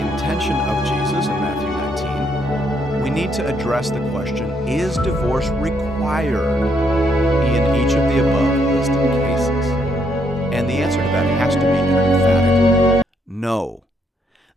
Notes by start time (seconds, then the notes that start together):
0.01 C#2 D4 F#4 A4 D5 F#5 G#5
1.68 F#5
2.49 B3 A4 B4 E5, reverse cymbal
2.94 A6
4.95 C#2 G#4 B4 C#5 E5 E6, impact
5.36 G#3
6.60 E4 F#5 F#6
7.42 C#4
8.27 B5 B6
9.06 B3
9.88 F#1 A#3 F#4 C#5 F#5
10.71 D4
11.15 G#6
11.53 C#4
11.97 F#6
12.36 A#3